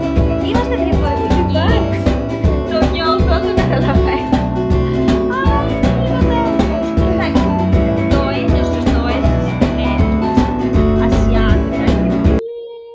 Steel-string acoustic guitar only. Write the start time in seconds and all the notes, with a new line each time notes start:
0.00 G3 C#4 E4
0.15 A2 E3 G3 C#4 E4
0.38 G3 C#4 E4
0.52 E3 G3 C#4 E4
0.76 G3 C#4 E4
0.92 A2 E3 G3 C#4 E4
1.15 G3 C#4 E4
1.28 E3 G3 C#4 E4
1.53 G3 C#4 E4
1.68 A2 E3 G3 C#4 E4
1.91 G3 C#4 E4
2.06 E3 G3 C#4 E4
2.29 G3 C#4 E4
2.44 D3 A3 C4 F#4
2.66 A3 C4 F#4
2.81 D3 A3 C4 F#4
3.04 A3 C4 F#4
3.18 D3 A3 C4 F#4
3.42 A3 C4 F#4
3.57 D3 A3 C4 F#4
3.80 A3 C4 F#4
3.94 D3 A3 C4 F#4
4.17 A3 C4 F#4
4.32 D3 A3 C4 F#4
4.56 A3 C4 F#4
4.70 D3 A3 C4 F#4
4.93 A3 C4 F#4
5.08 D3 A3 C4 F#4
5.31 A3 C4 F#4
5.45 A2 E3 G3 C#4 E4
5.68 G3 C#4 E4
5.82 E3 G3 C#4 E4
6.06 G3 C#4 E4
6.21 A2 E3 G3 C#4 E4
6.45 G3 C#4 E4
6.59 E3 G3 C#4 E4
6.83 G3 C#4 E4
6.97 A2 E3 G3 C#4 E4
7.20 G3 C#4 E4
7.35 E3 G3 C#4 E4
7.58 G3 C#4 E4
7.72 A2 E3 G3 C#4 E4
7.96 G3 C#4 E4
8.10 E3 G3 C#4 E4
8.33 G3 C#4 E4
8.47 E2 B2 E3 G#3 D4 E4
8.70 E3 G#3 D4 E4
8.86 E3 G#3 D4 E4
9.09 E3 G#3 D4 E4
9.24 E2 B2 E3 G#3 D4 E4
9.47 E3 G#3 D4 E4
9.61 E3 G#3 D4 E4
9.84 E3 G#3 D4 E4
9.98 D3 A3 C4 F#4
10.22 A3 C4 F#4
10.35 D3 A3 C4 F#4
10.59 A3 C4 F#4
10.73 D3 A3 C4 F#4
10.96 A3 C4 F#4
11.11 D3 A3 C4 F#4
11.34 A3 C4 F#4
11.48 A2 E3 G3 C#4 E4
11.71 G3 C#4 E4
11.86 E3 G3 C#4 E4
12.10 G3 C#4 E4
12.24 A2 E3 G3 C#4 E4